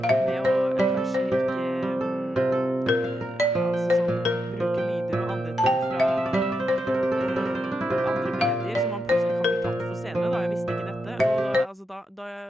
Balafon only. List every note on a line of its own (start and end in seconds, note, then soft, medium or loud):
0.04 0.10 F5 medium
0.09 0.45 E5 medium
0.45 0.77 C5 medium
0.80 1.12 D5 medium
1.14 2.49 C5 medium
2.89 3.37 A#4 medium
3.40 3.92 D5 loud
3.90 4.23 C5 medium
4.25 5.25 A#4 medium
5.58 5.64 A5 medium
5.66 6.01 G5 loud
6.00 6.31 E5 medium
6.34 6.69 D5 medium
6.68 7.68 C5 medium
8.41 8.77 F5 loud
8.75 9.11 D5 medium
9.09 9.25 C5 medium
9.44 10.80 A#4 medium
11.20 11.55 E5 medium
11.55 11.66 C5 medium